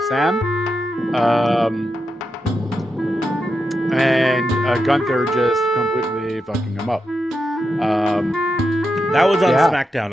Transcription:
Already playing: G#4
0.04 darbuka ka
0.17 A4
0.41 F4, darbuka dum
0.54 darbuka ka
0.66 darbuka tek
0.92 E4, darbuka ka
1.17 D4, darbuka tek
1.31 darbuka ka
1.44 E4
1.56 darbuka ka
1.94 darbuka tek
2.08 darbuka ka
2.21 darbuka tek
2.34 darbuka ka
2.46 riq, darbuka dum
2.72 riq, darbuka tek
2.97 E4, darbuka ka
3.22 D4, riq, darbuka tek
3.41 F4
3.48 E4, darbuka ka
3.99 riq, darbuka tek
4.25 F4, riq
4.38 darbuka ka
4.49 F4, riq, darbuka dum
4.75 E4, riq, darbuka tek
5.01 G#4, darbuka ka
5.07 F4
5.13 G#4
5.27 A4, riq, darbuka tek
5.52 darbuka ka
6.03 riq, darbuka tek
6.16 darbuka ka
6.29 riq
6.41 darbuka ka
6.54 riq, darbuka dum
6.79 riq, darbuka tek
7.05 E4, darbuka ka
7.31 D4, riq
7.56 E4, darbuka ka
8.06 riq, darbuka tek
8.20 darbuka ka
8.33 F4, riq
8.46 darbuka ka
8.59 E4, riq, darbuka dum
8.72 riq
8.84 G#4, riq
8.97 darbuka ka
9.09 A4, darbuka ka
9.33 A4, riq, darbuka tek
9.47 riq
9.59 riq

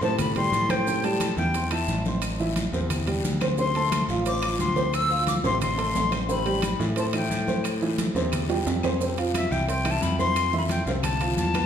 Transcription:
0.01 A2 C3 C4 C5 A5, short guiro, maracas
0.18 B5, high conga, low conga, high timbale, long guiro, claves, maracas
0.36 G3 G4 G5 C6, high conga, low conga, high timbale, maracas
0.52 A2, high conga, short guiro, maracas
0.69 C4 C5 G5 C6, high conga, high timbale, short guiro, claves, maracas
0.87 C3 C4 C5, high conga, long guiro, maracas
1.03 G3 G4 G5 A5, high conga, high timbale, maracas
1.20 high conga, high timbale, short guiro, claves, maracas
1.37 E2 E3 E4 E5 G5, high conga, short guiro, maracas
1.54 C4 C5 C6, high conga, high timbale, long guiro, maracas
1.71 E3 E4 E5 A5, high conga, high timbale, claves, maracas
1.88 A1, high conga, short guiro, maracas
2.05 C4 C5 C6, high conga, short guiro, maracas
2.22 high conga, high timbale, long guiro, claves, maracas
2.40 E3 E4 E5, high conga, maracas
2.56 high conga, high timbale, short guiro, maracas
2.73 E2 C3 C4 C5, short guiro, maracas
2.90 high conga, low conga, high timbale, long guiro, claves, maracas
3.07 G3 G4 G5, high conga, low conga, high timbale, maracas
3.24 D2, high conga, short guiro, maracas
3.41 C4 C5 C6, high conga, high timbale, short guiro, claves, maracas
3.58 C3 C4 C5 C6, high conga, long guiro, maracas
3.75 A3 A4 A5, high conga, high timbale, maracas
3.92 high conga, high timbale, short guiro, claves, maracas
4.09 A1 F3 F4 F5, high conga, short guiro, maracas
4.26 C4 C5 C6 D6, high conga, high timbale, long guiro, maracas
4.42 F3 F4 F5, high conga, high timbale, claves, maracas
4.59 D2 C6, high conga, short guiro, maracas
4.76 C4 C5 C6, high conga, short guiro, maracas
4.93 E6, high conga, high timbale, long guiro, claves, maracas
5.10 F3 F4 F5, high conga, maracas
5.27 D6, high conga, high timbale, short guiro, maracas
5.44 A1 C3 C4 C5 C6, short guiro, maracas
5.61 C6, high conga, low conga, high timbale, long guiro, claves, maracas
5.77 A3 A4 A5, high conga, high timbale, maracas
5.95 A1, high conga, low timbale, short guiro, maracas
6.11 C4 C5 C6, high conga, high timbale, short guiro, claves, maracas
6.29 C3 C4 C5 B5, high conga, long guiro, maracas
6.46 G3 G4 G5, high conga, high timbale, maracas
6.62 high conga, high timbale, short guiro, claves, maracas
6.79 A2 E3 E4 E5, high conga, short guiro, maracas
6.96 C4 C5 A5 C6, high conga, high timbale, long guiro, maracas
7.13 E3 E4 E5 G5, high conga, high timbale, claves, maracas
7.30 A2, high conga, short guiro, maracas
7.48 C4 C5 C6, high conga, short guiro, maracas
7.64 high conga, high timbale, long guiro, claves, maracas
7.81 E3 E4 E5, high conga, maracas
7.98 high conga, high timbale, short guiro, maracas
8.15 E2 C3 C4 C5, short guiro, maracas
8.32 high conga, low conga, high timbale, long guiro, claves, maracas
8.49 G3 G4 G5, high conga, high timbale, maracas
8.66 F2, high conga, low timbale, short guiro, maracas
8.83 C4 C5 C6, high conga, low timbale, short guiro, claves, maracas
9.00 C3 C4 C5, high conga, long guiro, maracas
9.17 F3 F4 F5, high conga, high timbale, maracas
9.34 E5, high conga, high timbale, short guiro, claves, maracas
9.51 C2 E3 E4 E5 G5, high conga, short guiro, maracas
9.68 C4 C5 G5 C6, high conga, high timbale, long guiro, maracas
9.85 E3 E4 E5, high conga, high timbale, claves, maracas
9.91 A5
10.01 F2 B5, high conga, short guiro, maracas
10.19 C4 C5 C6, high conga, short guiro, maracas
10.36 high conga, high timbale, long guiro, claves, maracas
10.53 E3 E4 E5, high conga, maracas
10.58 B5
10.69 G5, high conga, high timbale, short guiro, maracas
10.86 C2 C3 C4 C5 F5, short guiro, maracas
11.03 A5, high conga, low conga, high timbale, long guiro, claves, maracas
11.20 F3 F4 F5, high conga, low conga, high timbale, maracas
11.37 E2 A5, high conga, short guiro, maracas
11.54 B3 B4 B5, high conga, high timbale, short guiro, claves, maracas

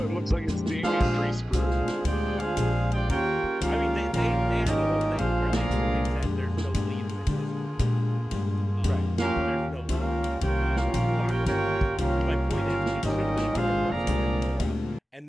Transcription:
Already playing: G#2 A#2 D3 F3 G#3 A#3 C4 G4
0.00 D4 G4
0.31 kick
0.47 F2 A#2 G#3 D4 G4, snare, hi-hat pedal
0.66 snare
0.83 G#3 D4 F4 G#4 C5 F5, muted upright bass stroke, snare
0.99 A#1 A#2 D3 G#3 C4 G#4, kick, crash
1.03 D4 G4
1.52 C2 A#2 G#3 D4 F4 G4 G#4 C5 F5, kick, hi-hat pedal, ride
1.70 snare
1.87 muted upright bass stroke, snare, ride
2.04 D2 A#2 G#3 D4 F4 G4 C5 D5 G5, kick, ride
2.39 G#3 D4 F4 G#4 C5 F5, ride
2.57 A#1 A#2 G#3 D4 G4, kick, hi-hat pedal, ride
2.92 G#3 D4 F4 G4 C5 D5 G5, ride
3.09 D#2 C#3 D#3 G3 A#3 C#4 F4 G4 A#4 C5 C#5 G5, kick, ride
3.43 muted upright bass stroke
3.61 C#2 D#3 A#3 C#4 F4 G4 A#4 C5 F5, kick, hi-hat pedal, ride
4.13 A#1 D#3 A#3 C#4 F4 G4 A#4 C5 F5, kick, ride
4.66 G#1 D#3 G3 A#3 C#4 D#4 G4 A#4 C5 D#5, kick, hi-hat pedal, ride
5.01 ride
5.17 A#1 A#2 D3 G#3 D4 F4 G4 G#4 C5 F5, kick, ride
5.53 D3 F3 A#3 G#4 D5 F5 A#5, snare, ride
5.69 C2 A#2 G#3 D4 G4, hi-hat pedal
6.05 ride
6.22 F2 A#2 G#3 D4 G4, kick, ride
6.57 snare
6.74 G2 A#2 G#3 D4 G4, kick, hi-hat pedal, ride
7.09 ride
7.27 A#2 D3 G#3 D4 G4, kick, ride
7.79 A#2 G#3 D4 G4, kick, hi-hat pedal, ride
8.31 G2 A#2 G#3 D4 G4, kick, ride
8.83 F2 A#2 G#3 D4 G4, kick, hi-hat pedal, ride
9.18 A#3 C#4 F4 G4 A#4 F5, snare, ride
9.35 D#2 D#3 G3 C#4 F4 G4 C5
9.89 C#2 D#3 A#3 C#4 F4 G4 A#4 C5 F5, kick, hi-hat pedal, ride
10.24 ride
10.41 C2 D#3 A#3 C#4 F4 G4 C5 C#5 G5, kick, ride
10.45 A#4
10.76 A#3 C#4 F4 G4 A#4 F5, snare
10.93 A#1 D#3 C#4 G4 C5, kick, hi-hat pedal, ride
11.29 A#3 C#4 F4 G4 A#4 C#5 G5, ride
11.46 G1 D#3 A#3 C#4 F4 G4 A#4 C5 C#5 G5, kick, snare, ride
11.81 kick
11.98 C2 D#3 A#3 C#4 F4 G4 A#4 C5 F5, kick, hi-hat pedal, ride
12.50 G1 D#3 A#3 C#4 F4 G4 A#4 C5 F5, kick, ride
12.68 snare
12.86 snare
13.03 G#1 D#3 G3 A#3 C#4 D#4 G4 A#4 C5 D#5, kick, hi-hat pedal, ride
13.37 snare, ride
13.55 A#1 A#2 D3 G#3 A#3 C4 D4 F4 G4 G#4 C5 F5, kick, ride
13.72 G#1
13.90 F1 D3 F3 A#3 G#4 D5 F5 A#5
14.07 C2 A#2 G#3 D4 G4, kick, hi-hat pedal, ride
14.42 ride
14.59 D2 A#2 G#3 D4 G4, kick, ride

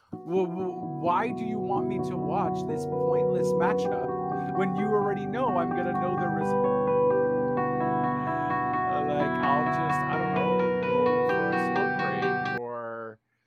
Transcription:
0.13 D3 F#3 B3 F#4
0.36 E4
0.59 F#4
0.83 E4
1.06 F#4
1.29 F#4
1.76 E4
1.99 C#4 F#4
2.22 E4
2.45 F#4
2.69 A#4
2.92 B4
3.15 A#4
3.38 B4
3.62 F#4
3.85 G3 B3 G4 F#5
4.08 F#4
4.31 G4
4.55 F#4
4.78 G4
5.01 G4
5.48 F#4
5.71 E4 G4
5.94 F#4
6.17 G4
6.41 B4
6.64 C#5
6.87 B4
7.10 G4
7.57 F#3 F#4
7.80 E4
8.03 F#4
8.27 E4
8.50 F#4
8.73 F#4
9.20 E4
9.43 E4 F#4
9.66 E4
9.89 F#4
10.13 A#4
10.36 B4
10.59 A#4
10.83 B4
11.06 F#4
11.29 D3 G3 G4
11.52 F#4
11.76 G4
11.99 F#4
12.22 G4
12.45 G4

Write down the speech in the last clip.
Well, why do you want me to watch this pointless matchup when you already know I'm gonna know the result? Uh, like, I'll just, I don't know, go for a smoke break or